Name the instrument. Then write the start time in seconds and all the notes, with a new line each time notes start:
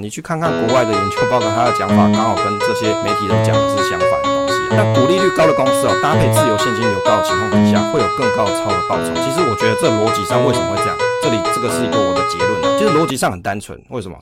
harpsichord
0.46 E2
0.69 E4
0.93 G#4
1.17 B4
1.41 E4
1.66 G#4
1.89 G#2
2.14 E4
2.37 G#4
2.61 B4
2.84 E4
3.08 G#4
3.30 A2
3.53 C#4
3.77 F#4
4.00 C#5
4.24 C#4
4.48 F#4
4.71 A2
4.95 C#4
5.18 F#4
5.42 C#5
5.66 C#4
5.89 F#4
6.12 A2
6.36 D#4
6.59 F#4
6.82 B4
7.05 D#4
7.29 F#4
7.52 G#2
7.76 E4
7.99 G#4
8.22 B4
8.46 E4
8.70 G#4
8.93 E2
9.16 E4
9.38 G#4
9.60 B4
9.84 E4
10.07 G#4
10.30 B2
10.53 E4
10.77 G#4
11.00 B4
11.23 E4
11.45 G#4
11.69 E2
11.92 C#4
12.16 G#4
12.40 B4
12.63 C#4
12.87 G#4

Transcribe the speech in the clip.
你去看看国外的研究报告，它的讲法刚好跟这些媒体人讲的是相反的东西啊。那股利率高的公司哦，搭配自由现金流高的情况底下，会有更高的超额报酬。其实我觉得这逻辑上上为什么会这样？这里这个是一个我的结论啊。其实逻辑上很单纯，为什么？